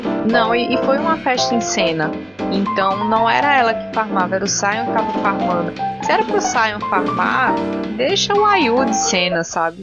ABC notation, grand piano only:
X:1
M:4/4
L:1/8
Q:"Swing" 1/4=231
K:Cmix
V:1 name="Grand piano"
z2 [Gceg] [Ff]2 [EBce] z2 | z2 [Gceg] [Ff]2 [EBce] z2 | z4 c' d' (3c' b a | b a [^fg] =f e4- |
e2 z2 g2 a2 | g f z2 g2 [_a=a]2 | _a ^f z2 c'2 d'2 | c' b z6 |
^c' b a _a g B ^c e |]
V:2 name="Grand piano"
[G,B,DE] z4 z [G,B,DE]2 | z6 z [G,A,C_E] | z2 [G,A,C_E] z4 z | z6 z [G,B,DE] |
z4 z [G,B,DE] z [G,A,C_E]- | [G,A,C_E]2 [G,A,CE] z4 z | [_A,=A,C^D] z4 [_A,=A,C=D] z2 | z [G,B,DE]3 z4 |
z3 [G,A,^CE] z4 |]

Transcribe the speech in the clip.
Não, e, e foi uma festa em cena. Então não era ela que farmava, era o Sion que tava farmando. Se era pro Sion farmar, deixa o Ayu de cena, sabe?